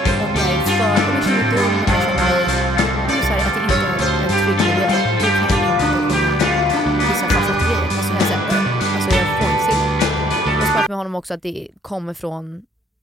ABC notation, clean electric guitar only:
X:1
M:6/8
L:1/8
Q:3/8=66
K:Gmix
V:1 name="Clean electric guitar"
[G,CFA] [CFA]2 [G,CFA] [G,CFA] [CFA] | [G,CFA] [CFA]2 [G,CFA] [G,CFA] [CFA] | [G,CFA] [CFA]2 [G,CFA] [G,CFA] [CFA] | [G,B,DB] [B,DB]2 [G,B,DB] [G,B,DB] [B,DB] |
[G,B,DB] [B,DB]2 [G,B,DB] [G,B,DB] [B,DB] | [G,B,DB] [B,DB]2 [G,B,DB] [G,B,DB] [B,DB] |]